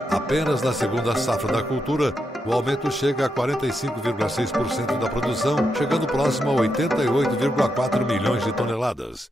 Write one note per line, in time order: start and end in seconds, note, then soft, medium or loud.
0.00 0.12 D#5 medium
0.12 0.33 G3 medium
0.12 0.78 D4 medium
0.12 0.29 D5 medium
0.29 0.46 C5 medium
0.46 0.67 D#3 medium
0.46 0.63 B4 medium
0.63 0.79 C5 medium
0.81 1.02 D3 medium
0.81 1.47 G4 medium
0.81 0.97 D5 medium
0.97 1.14 F5 medium
1.15 1.36 C3 medium
1.15 1.31 D#5 medium
1.32 1.48 D5 medium
1.49 3.84 C3 medium
1.49 2.15 F4 medium
1.49 3.84 C5 medium
2.17 2.34 D#4 medium
2.35 2.51 F4 medium
2.52 2.68 G4 medium
2.68 2.85 G#4 medium
2.86 3.07 G4 medium
3.19 3.36 F4 soft
3.37 3.53 D#4 medium
3.53 3.70 G4 medium
3.70 3.87 F4 soft
3.88 4.05 D#4 medium
4.05 4.22 D4 soft
4.21 4.43 D#3 medium
4.21 4.38 D#4 medium
4.21 4.43 C5 medium
4.38 4.55 C4 medium
4.54 4.76 D3 medium
4.54 4.72 A#3 medium
4.54 4.76 D5 medium
4.71 4.89 C4 medium
4.89 5.10 C3 medium
4.89 5.10 D4 medium
4.89 5.06 D#5 medium
5.06 5.23 F5 medium
5.23 5.44 A#2 medium
5.23 5.44 D#4 medium
5.23 5.40 D#5 medium
5.41 5.57 D5 medium
5.58 5.79 A2 medium
5.58 5.79 F#4 medium
5.58 5.74 C5 medium
5.76 5.92 B4 medium
5.91 6.12 B2 medium
5.91 6.89 E4 medium
5.91 6.08 A4 medium
6.09 6.25 B4 medium
6.24 6.46 C3 medium
6.24 6.42 C5 medium
6.41 6.58 E5 medium
6.58 6.79 A2 medium
6.58 6.75 D5 medium
6.75 6.91 C5 medium
6.91 7.56 B2 medium
6.91 7.12 D4 medium
6.91 7.08 B4 medium
7.07 7.24 G4 medium
7.25 7.46 C4 medium
7.25 7.41 B4 medium
7.42 7.58 C5 medium
7.59 7.79 G2 medium
7.59 7.80 B3 medium
7.59 7.75 D5 medium
7.77 7.92 D#5 medium
7.92 8.13 B2 medium
7.92 8.13 G#3 medium
7.92 8.09 D#5 medium
8.09 8.25 D5 medium
8.26 8.47 C3 medium
8.26 8.72 G3 medium
8.26 8.42 C5 medium
8.42 8.58 A#4 medium
8.58 8.72 D3 medium
8.58 8.72 C5 medium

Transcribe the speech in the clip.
Apenas na segunda safra da cultura, o aumento chega a 45,6% da produção, chegando próximo a 88,4 milhões de toneladas.